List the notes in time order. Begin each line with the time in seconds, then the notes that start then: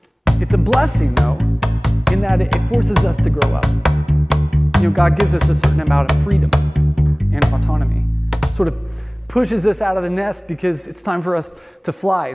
0.27 A1, cajon bass
0.50 A1
0.72 A1, cajon slap
0.94 A1
1.17 D2, cajon bass
1.40 A1
1.62 A1, cajon slap
1.84 A1, cajon bass, cajon slap
2.07 A1, cajon bass
2.29 A1
2.51 A1, cajon slap
2.73 A1
2.87 cajon slap
2.96 A1, cajon bass
3.18 A1
3.42 A1, cajon slap
3.63 A1, cajon bass
3.85 D2, cajon bass
4.08 D2
4.30 D2, cajon slap
4.53 D2
4.74 G2, cajon bass
4.97 D2
5.20 D2, cajon slap
5.41 D2, cajon bass, cajon slap
5.64 D2, cajon bass
5.87 D2
6.08 D2, cajon slap
6.31 D2
6.44 cajon slap
6.53 D2, cajon bass
6.76 D2
6.97 D2
7.20 G1
7.42 A1, cajon bass
8.33 cajon slap
8.43 cajon bass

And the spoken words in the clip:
it's a blessing, though, in that it forces us to grow up. You know, God gives us a certain amount of freedom and autonomy, sort of pushes us out of the nest because it's time for us to fly.